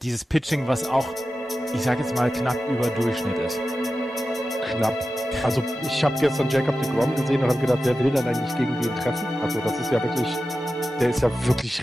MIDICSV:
0, 0, Header, 1, 4, 480
1, 0, Start_track
1, 0, Tempo, 666667
1, 361, Time_signature, 4, 2, 24, 8
1, 8369, End_track
2, 0, Start_track
2, 0, Title_t, "String section"
2, 0, Program_c, 0, 48
2, 354, Note_on_c, 0, 69, 61
2, 355, Note_on_c, 0, 59, 65
2, 356, Note_on_c, 0, 76, 74
2, 358, Note_on_c, 0, 73, 64
2, 4169, Note_off_c, 0, 59, 0
2, 4169, Note_off_c, 0, 69, 0
2, 4171, Note_off_c, 0, 73, 0
2, 4194, Note_on_c, 0, 60, 65
2, 4197, Note_on_c, 0, 67, 63
2, 4200, Note_on_c, 0, 50, 72
2, 5850, Note_off_c, 0, 76, 0
2, 5861, Note_off_c, 0, 60, 0
2, 5862, Note_off_c, 0, 67, 0
2, 5864, Note_off_c, 0, 50, 0
2, 5879, Note_on_c, 0, 69, 66
2, 5880, Note_on_c, 0, 52, 70
2, 5880, Note_on_c, 0, 78, 74
2, 5883, Note_on_c, 0, 62, 65
2, 8019, Note_off_c, 0, 52, 0
2, 8019, Note_off_c, 0, 78, 0
2, 8021, Note_off_c, 0, 62, 0
2, 8032, Note_on_c, 0, 59, 66
2, 8034, Note_on_c, 0, 73, 63
2, 8034, Note_on_c, 0, 76, 79
2, 8369, Note_off_c, 0, 59, 0
2, 8369, Note_off_c, 0, 69, 0
2, 8369, Note_off_c, 0, 73, 0
2, 8369, Note_off_c, 0, 76, 0
2, 8369, End_track
3, 0, Start_track
3, 0, Title_t, "Fretless electric bass"
3, 0, Program_c, 1, 35
3, 8044, Note_on_c, 1, 35, 84
3, 8369, Note_off_c, 1, 35, 0
3, 8369, End_track
4, 0, Start_track
4, 0, Title_t, "Drums"
4, 361, Note_on_c, 9, 69, 40
4, 433, Note_off_c, 9, 69, 0
4, 603, Note_on_c, 9, 69, 67
4, 675, Note_off_c, 9, 69, 0
4, 723, Note_on_c, 9, 69, 26
4, 795, Note_off_c, 9, 69, 0
4, 841, Note_on_c, 9, 69, 39
4, 913, Note_off_c, 9, 69, 0
4, 1082, Note_on_c, 9, 69, 67
4, 1154, Note_off_c, 9, 69, 0
4, 1204, Note_on_c, 9, 69, 28
4, 1276, Note_off_c, 9, 69, 0
4, 1316, Note_on_c, 9, 69, 40
4, 1388, Note_off_c, 9, 69, 0
4, 1559, Note_on_c, 9, 69, 68
4, 1631, Note_off_c, 9, 69, 0
4, 1685, Note_on_c, 9, 69, 30
4, 1757, Note_off_c, 9, 69, 0
4, 1798, Note_on_c, 9, 69, 37
4, 1870, Note_off_c, 9, 69, 0
4, 2041, Note_on_c, 9, 69, 66
4, 2113, Note_off_c, 9, 69, 0
4, 2168, Note_on_c, 9, 69, 28
4, 2240, Note_off_c, 9, 69, 0
4, 2286, Note_on_c, 9, 69, 38
4, 2358, Note_off_c, 9, 69, 0
4, 2525, Note_on_c, 9, 69, 69
4, 2597, Note_off_c, 9, 69, 0
4, 2650, Note_on_c, 9, 69, 27
4, 2722, Note_off_c, 9, 69, 0
4, 2768, Note_on_c, 9, 69, 39
4, 2840, Note_off_c, 9, 69, 0
4, 3007, Note_on_c, 9, 69, 67
4, 3079, Note_off_c, 9, 69, 0
4, 3131, Note_on_c, 9, 69, 28
4, 3203, Note_off_c, 9, 69, 0
4, 3246, Note_on_c, 9, 69, 42
4, 3318, Note_off_c, 9, 69, 0
4, 3483, Note_on_c, 9, 69, 66
4, 3555, Note_off_c, 9, 69, 0
4, 3609, Note_on_c, 9, 69, 32
4, 3681, Note_off_c, 9, 69, 0
4, 3724, Note_on_c, 9, 69, 41
4, 3796, Note_off_c, 9, 69, 0
4, 3964, Note_on_c, 9, 69, 67
4, 4036, Note_off_c, 9, 69, 0
4, 4087, Note_on_c, 9, 69, 30
4, 4159, Note_off_c, 9, 69, 0
4, 4204, Note_on_c, 9, 69, 43
4, 4276, Note_off_c, 9, 69, 0
4, 4444, Note_on_c, 9, 69, 71
4, 4516, Note_off_c, 9, 69, 0
4, 4567, Note_on_c, 9, 69, 29
4, 4639, Note_off_c, 9, 69, 0
4, 4684, Note_on_c, 9, 69, 39
4, 4756, Note_off_c, 9, 69, 0
4, 4921, Note_on_c, 9, 69, 69
4, 4993, Note_off_c, 9, 69, 0
4, 5048, Note_on_c, 9, 69, 30
4, 5120, Note_off_c, 9, 69, 0
4, 5164, Note_on_c, 9, 69, 41
4, 5236, Note_off_c, 9, 69, 0
4, 5402, Note_on_c, 9, 69, 73
4, 5474, Note_off_c, 9, 69, 0
4, 5526, Note_on_c, 9, 69, 31
4, 5598, Note_off_c, 9, 69, 0
4, 5644, Note_on_c, 9, 69, 38
4, 5716, Note_off_c, 9, 69, 0
4, 5880, Note_on_c, 9, 69, 71
4, 5952, Note_off_c, 9, 69, 0
4, 6005, Note_on_c, 9, 69, 29
4, 6077, Note_off_c, 9, 69, 0
4, 6117, Note_on_c, 9, 69, 42
4, 6189, Note_off_c, 9, 69, 0
4, 6358, Note_on_c, 9, 69, 68
4, 6430, Note_off_c, 9, 69, 0
4, 6485, Note_on_c, 9, 69, 28
4, 6557, Note_off_c, 9, 69, 0
4, 6600, Note_on_c, 9, 69, 41
4, 6672, Note_off_c, 9, 69, 0
4, 6843, Note_on_c, 9, 69, 67
4, 6915, Note_off_c, 9, 69, 0
4, 6967, Note_on_c, 9, 69, 30
4, 7039, Note_off_c, 9, 69, 0
4, 7086, Note_on_c, 9, 69, 42
4, 7158, Note_off_c, 9, 69, 0
4, 7322, Note_on_c, 9, 69, 74
4, 7394, Note_off_c, 9, 69, 0
4, 7445, Note_on_c, 9, 69, 31
4, 7517, Note_off_c, 9, 69, 0
4, 7561, Note_on_c, 9, 69, 41
4, 7633, Note_off_c, 9, 69, 0
4, 7684, Note_on_c, 9, 69, 28
4, 7756, Note_off_c, 9, 69, 0
4, 7798, Note_on_c, 9, 69, 68
4, 7870, Note_off_c, 9, 69, 0
4, 7920, Note_on_c, 9, 69, 29
4, 7992, Note_off_c, 9, 69, 0
4, 8039, Note_on_c, 9, 69, 40
4, 8111, Note_off_c, 9, 69, 0
4, 8283, Note_on_c, 9, 69, 69
4, 8355, Note_off_c, 9, 69, 0
4, 8369, End_track
0, 0, End_of_file